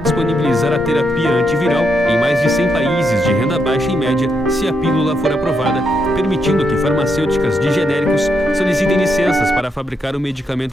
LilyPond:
<<
  \new Staff \with { instrumentName = "Clarinet" } { \time 4/4 \key bes \major \tempo 4 = 75 a'8 bes'8 bes'4 d''4. c''8~ | c''8 r2. r8 | a'8 bes'8 bes'4 d''4. ges''8 | }
  \new Staff \with { instrumentName = "Grand piano" } { \time 4/4 \key bes \major << { r1 | r2 r8 d''16 ees''16 g''16 bes''8. | r1 | } \\ { bes8 f'8 bes8 f'8 bes8 f'8 bes8 f'8 | c'8 g'8 c'8 g'8 c'8 g'8 c'8 g'8 | g8 d'8 g8 d'8 g8 d'8 g8 d'8 | } >> }
  \new Staff \with { instrumentName = "Steel-string acoustic guitar" } { \time 4/4 \key bes \major <bes, d f c' d'>4. <f c' d' bes'>8 <f c' d' bes'>4 <f c' d' bes'>4 | <c g c' ees' g'>4. <c' ees' g'>8 <g c' ees' g'>4 <g c' ees' g'>4 | <g, d g bes d'>2 <g bes d' a'>4 <g bes d' a'>4 | }
>>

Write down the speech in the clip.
disponibilizar a terapia antiviral em mais de 100 países de renda baixa e média, se a pílula for aprovada, permitindo que farmacêuticas de genéricos solicitem licenças para fabricar o medicamento